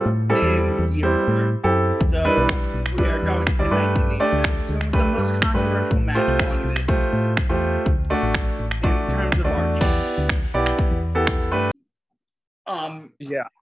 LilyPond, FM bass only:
\new Staff \with { instrumentName = "FM bass" } { \clef bass \time 4/4 \key e \minor \tempo 4 = 123 a,8. e,8. e,4 a,8. fis,8. | e,8. b,,8. b,,4 e,8. d,16 g,8~ | g,8. d,8. d,4 g,8. g,8. | a,8. c,8. c,4 a,8. e,8. |
d,8. a,,8. a,,4 c,8 d,8 e,8 | e,8 r16 d,8. b,,8 r16 e,4~ e,16 g,8 | }